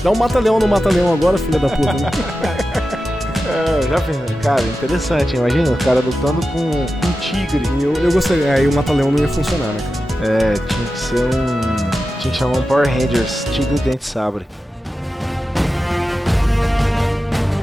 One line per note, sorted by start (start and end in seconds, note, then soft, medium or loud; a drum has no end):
0.00 0.10 F#1 loud
0.00 0.27 D#3 medium
0.00 0.27 F#3 medium
0.00 0.26 B3 medium
0.00 0.26 D#4 medium
0.00 0.26 F#4 medium
0.00 0.27 F#4 medium
0.00 0.26 A4 loud
0.14 0.25 A1 medium
0.14 0.22 F#4 medium
0.14 closed hi-hat medium
0.14 shaker medium
0.30 0.41 E1 loud
0.30 2.72 B2 medium
0.30 5.16 E3 medium
0.30 2.72 G#3 medium
0.30 1.18 B3 medium
0.30 0.37 E4 loud
0.30 1.18 E4 medium
0.30 7.61 E4 medium
0.30 1.18 G#4 medium
0.30 1.18 B4 medium
0.30 kick loud
0.30 closed hi-hat medium
0.30 shaker soft
0.46 shaker soft
0.60 0.71 E1 medium
0.60 0.72 E4 medium
0.60 1.18 B4 loud
0.60 closed hi-hat medium
0.76 0.87 E1 medium
0.76 closed hi-hat medium
0.76 shaker medium
0.91 1.02 E1 loud
0.91 0.99 B4 medium
0.91 kick loud
0.91 snare loud
0.91 clap medium
0.91 closed hi-hat medium
0.91 shaker medium
1.06 1.14 G#4 medium
1.06 shaker soft
1.22 1.33 E1 loud
1.22 2.71 B3 medium
1.22 2.71 E4 medium
1.22 2.71 G#4 medium
1.22 2.71 B4 loud
1.22 open hi-hat medium
1.37 1.48 E1 medium
1.37 1.45 B4 medium
1.37 closed hi-hat medium
1.37 shaker medium
1.52 1.63 E1 loud
1.52 1.60 E4 loud
1.52 2.15 F#5 loud
1.52 kick loud
1.52 closed hi-hat medium
1.52 shaker soft
1.68 shaker soft
1.83 1.94 E2 medium
1.83 1.94 E4 medium
1.83 closed hi-hat medium
1.98 2.09 E2 medium
1.98 closed hi-hat medium
1.98 shaker medium
2.13 2.24 E1 loud
2.13 2.21 B4 medium
2.13 2.45 E5 loud
2.13 kick loud
2.13 snare loud
2.13 clap medium
2.13 closed hi-hat medium
2.13 shaker soft
2.29 2.37 G#4 medium
2.29 shaker soft
2.44 2.55 E2 loud
2.44 2.76 G#5 loud
2.44 open hi-hat medium
2.59 2.70 B1 medium
2.59 2.67 B4 medium
2.59 closed hi-hat medium
2.59 shaker medium
2.74 2.86 A1 loud
2.74 7.61 C#3 medium
2.74 5.17 A3 medium
2.74 2.82 A3 loud
2.74 3.63 C#4 medium
2.74 3.63 E4 medium
2.74 3.63 A4 medium
2.74 3.63 C#5 medium
2.74 3.35 E5 loud
2.74 kick loud
2.74 closed hi-hat medium
2.74 shaker medium
2.90 shaker soft
3.05 3.16 A1 medium
3.05 3.17 A3 medium
3.05 closed hi-hat medium
3.21 3.32 A1 medium
3.21 closed hi-hat medium
3.21 shaker medium
3.36 3.47 A1 loud
3.36 3.44 E4 medium
3.36 3.98 E5 loud
3.36 kick loud
3.36 snare loud
3.36 clap medium
3.36 closed hi-hat medium
3.36 shaker medium
3.51 3.59 C#4 medium
3.51 shaker soft
3.66 3.77 A1 medium
3.66 4.40 C#4 medium
3.66 4.40 E4 medium
3.66 4.40 A4 medium
3.66 4.40 B4 medium
3.66 mid tom medium
3.66 open hi-hat medium
3.82 3.93 A1 medium
3.82 3.89 E4 medium
3.82 closed hi-hat medium
3.82 shaker medium
3.97 4.08 A1 loud
3.97 4.05 A3 loud
3.97 4.27 C#5 loud
3.97 kick loud
3.97 closed hi-hat medium
3.97 shaker soft
4.13 shaker soft
4.27 4.39 A2 loud
4.27 4.32 A3 medium
4.27 4.85 C#5 medium
4.27 closed hi-hat medium
4.27 mid tom medium
4.43 4.54 A2 medium
4.43 4.85 C#4 medium
4.43 4.85 E4 medium
4.43 4.85 A4 medium
4.43 4.85 C#5 medium
4.43 closed hi-hat medium
4.43 shaker medium
4.58 4.69 A1 loud
4.58 4.63 E4 medium
4.58 kick loud
4.58 snare loud
4.58 clap medium
4.58 closed hi-hat medium
4.58 shaker medium
4.73 4.78 A3 medium
4.73 shaker soft
4.89 5.00 A1 loud
4.89 5.16 C#4 medium
4.89 5.16 E4 medium
4.89 5.16 A4 medium
4.89 5.16 B4 loud
4.89 open hi-hat medium
5.04 5.15 A1 medium
5.04 5.12 A3 medium
5.04 closed hi-hat medium
5.04 shaker medium
5.19 5.31 C#2 loud
5.19 7.62 G#3 medium
5.19 10.05 B3 medium
5.19 5.27 C#4 loud
5.19 6.08 C#4 medium
5.19 6.08 E4 medium
5.19 6.08 G#4 medium
5.19 6.08 B4 medium
5.19 kick loud
5.19 closed hi-hat medium
5.19 shaker medium
5.35 shaker soft
5.50 5.61 C#2 medium
5.50 5.62 C#4 medium
5.50 6.07 B4 loud
5.50 closed hi-hat medium
5.65 5.76 C#2 medium
5.65 closed hi-hat medium
5.65 shaker medium
5.81 5.92 C#2 loud
5.81 5.88 G#4 medium
5.81 kick loud
5.81 snare loud
5.81 clap medium
5.81 closed hi-hat medium
5.81 shaker medium
5.96 6.04 E4 medium
5.96 shaker soft
6.11 6.22 C#2 medium
6.11 7.61 C#4 medium
6.11 7.61 E4 medium
6.11 7.61 G#4 medium
6.11 7.61 B4 loud
6.11 open hi-hat medium
6.27 6.38 C#2 medium
6.27 6.34 G#4 medium
6.27 closed hi-hat medium
6.27 shaker medium
6.42 6.53 C#2 loud
6.42 6.50 C#4 loud
6.42 7.04 F#5 loud
6.42 kick loud
6.42 closed hi-hat medium
6.42 shaker medium
6.57 shaker soft
6.72 6.84 G#1 loud
6.72 6.84 C#4 medium
6.72 closed hi-hat medium
6.88 6.99 G#1 medium
6.88 closed hi-hat medium
6.88 shaker medium
7.03 7.14 C#2 loud
7.03 7.11 G#4 medium
7.03 7.35 E5 medium
7.03 kick loud
7.03 snare loud
7.03 clap medium
7.03 closed hi-hat medium
7.03 shaker medium
7.19 7.26 E4 medium
7.19 shaker soft
7.34 7.45 G#1 loud
7.34 7.64 G#5 loud
7.34 open hi-hat medium
7.49 7.60 B1 medium
7.49 7.57 G#4 medium
7.49 closed hi-hat soft
7.49 shaker medium
7.64 7.76 B1 loud
7.64 10.07 D#3 medium
7.64 10.07 F#3 medium
7.64 8.53 B3 medium
7.64 7.72 B3 loud
7.64 8.53 D#4 medium
7.64 10.07 F#4 medium
7.64 8.53 F#4 medium
7.64 8.53 B4 medium
7.64 kick loud
7.64 closed hi-hat medium
7.64 shaker medium
7.80 shaker soft
7.95 8.06 B1 loud
7.95 8.07 B3 medium
7.95 8.52 B4 loud
7.95 closed hi-hat medium
8.10 8.22 B1 medium
8.10 closed hi-hat medium
8.10 shaker medium
8.26 8.37 B1 loud
8.26 8.33 F#4 medium
8.26 kick loud
8.26 snare loud
8.26 clap loud
8.26 closed hi-hat medium
8.26 shaker medium
8.41 8.49 D#4 medium
8.41 shaker soft
8.56 8.67 B1 loud
8.56 10.06 D#3 medium
8.56 10.06 B3 medium
8.56 10.06 F#4 medium
8.56 10.06 A4 loud
8.56 mid tom medium
8.56 open hi-hat medium
8.72 8.83 B1 medium
8.72 8.79 F#4 medium
8.72 closed hi-hat medium
8.72 shaker medium
8.87 8.98 B1 loud
8.87 8.95 B3 loud
8.87 9.01 F#5 loud
8.87 kick loud
8.87 closed hi-hat medium
8.87 shaker soft
9.02 shaker soft
9.18 9.29 F#1 loud
9.18 9.29 B3 medium
9.18 9.50 E5 loud
9.18 closed hi-hat medium
9.18 mid tom medium
9.33 9.44 F#1 medium
9.33 closed hi-hat medium
9.33 shaker medium
9.48 9.59 B1 loud
9.48 9.56 F#4 medium
9.48 9.80 D#5 medium
9.48 kick loud
9.48 snare loud
9.48 clap medium
9.48 closed hi-hat medium
9.48 shaker medium
9.64 9.71 D#4 medium
9.64 shaker soft
9.79 9.90 F#1 loud
9.79 10.09 F#5 medium
9.79 open hi-hat medium
9.94 10.05 A1 medium
9.94 10.02 F#4 medium
9.94 closed hi-hat medium
9.94 shaker medium
10.09 10.20 E1 loud
10.09 12.52 B2 medium
10.09 12.52 E3 medium
10.09 12.52 G#3 medium
10.09 10.98 B3 medium
10.09 13.73 B3 medium
10.09 10.17 E4 loud
10.09 10.98 E4 medium
10.09 10.98 G#4 medium
10.09 10.98 B4 medium
10.09 kick loud
10.09 closed hi-hat medium
10.09 shaker soft
10.25 shaker soft
10.40 10.51 E1 loud
10.40 10.51 E4 medium
10.40 11.34 B4 loud
10.40 closed hi-hat medium
10.55 10.66 E1 medium
10.55 closed hi-hat medium
10.55 shaker medium
10.71 10.82 E1 loud
10.71 10.78 B4 medium
10.71 kick loud
10.71 snare loud
10.71 clap loud
10.71 closed hi-hat medium
10.71 shaker medium
10.86 10.94 G#4 medium
10.86 shaker soft
11.01 11.12 E1 loud
11.01 12.51 B3 medium
11.01 12.51 E4 medium
11.01 12.51 G#4 medium
11.01 12.51 B4 loud
11.01 open hi-hat medium
11.16 11.28 E1 medium
11.16 11.24 B4 medium
11.16 closed hi-hat medium
11.16 shaker medium
11.32 11.43 E1 loud
11.32 11.39 E4 loud
11.32 11.95 E5 loud
11.32 kick loud
11.32 closed hi-hat medium
11.32 shaker medium
11.47 shaker soft
11.62 11.73 E2 loud
11.62 11.74 E4 medium
11.62 closed hi-hat medium
11.78 11.89 E2 medium
11.78 closed hi-hat medium
11.78 shaker medium
11.93 12.04 E1 loud
11.93 12.01 B4 medium
11.93 12.56 D#5 loud
11.93 kick loud
11.93 snare loud
11.93 clap loud
11.93 closed hi-hat medium
11.93 shaker soft
12.08 12.16 G#4 medium
12.08 shaker soft
12.24 12.35 E2 loud
12.24 open hi-hat medium
12.39 12.50 B1 medium
12.39 12.47 B4 medium
12.39 closed hi-hat medium
12.39 shaker medium
12.54 12.65 A1 loud
12.54 13.76 C#3 medium
12.54 13.75 E3 medium
12.54 13.75 A3 medium
12.54 12.62 A3 loud
12.54 13.42 C#4 medium
12.54 13.42 E4 medium
12.54 13.42 A4 medium
12.54 13.42 C#5 medium
12.54 13.15 C#5 loud
12.54 kick loud
12.54 closed hi-hat medium
12.54 shaker medium
12.70 shaker soft
12.85 12.96 A1 medium
12.85 12.96 A3 medium
12.85 closed hi-hat medium
13.00 13.11 A1 medium
13.00 closed hi-hat medium
13.00 shaker medium
13.15 13.26 A1 loud
13.15 13.23 E4 medium
13.15 13.78 C#5 loud
13.15 kick loud
13.15 snare loud
13.15 clap loud
13.15 closed hi-hat medium
13.15 shaker soft
13.31 13.39 C#4 medium
13.31 shaker soft
13.46 13.57 A1 loud
13.46 13.94 B3 medium
13.46 13.94 D#4 medium
13.46 13.94 F#4 medium
13.46 13.94 A4 loud
13.46 mid tom medium
13.46 open hi-hat medium
13.61 13.72 A1 medium
13.61 13.69 E4 medium
13.61 closed hi-hat medium
13.61 shaker medium
13.77 13.88 B1 loud
13.77 13.94 D#3 medium
13.77 13.94 F#3 medium
13.77 13.94 B3 medium
13.77 13.85 B3 loud
13.77 13.94 F#4 medium
13.77 13.94 D#5 loud
13.77 kick loud
13.77 closed hi-hat medium
13.77 shaker soft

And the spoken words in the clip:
Dá um mata-leão no mata-leão agora, filha da puta, né? É, já fiz. Cara, interessante. Imagina o cara lutando com, com um tigre. Sim, eu, eu gostaria. Aí o mata-leão não ia funcionar, né, cara? É, tinha que ser um. Tinha que chamar um Power Rangers Tigre Dente Sabre.